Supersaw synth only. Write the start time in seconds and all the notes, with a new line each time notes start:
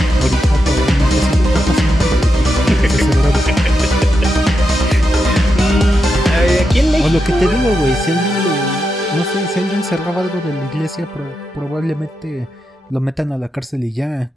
0.00 D#4 C5
0.32 G4 B4
0.66 B4 D5
1.00 D#4 C5
1.44 D#4 C5
1.67 D#4 C5
2.00 B4 D5
2.23 C5 D#5
2.45 B4 D5
3.12 D#5 G5
3.57 C5 D#5
3.91 B4 D5
4.24 D#5 G5
4.58 C5 D#5
5.03 C5 D#5
5.25 C5 D#5
5.59 D#5 F#5
5.81 D#5 G5
6.03 C5 A5
6.71 G5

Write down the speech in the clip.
Ahorita probablemente sí le partas a su madre, güey, pero no llegas a ese. Mm, eh, aquí en México. O lo que te digo, güey, si alguien le. No sé, si alguien cerraba algo de la iglesia, probablemente lo metan a la cárcel y ya.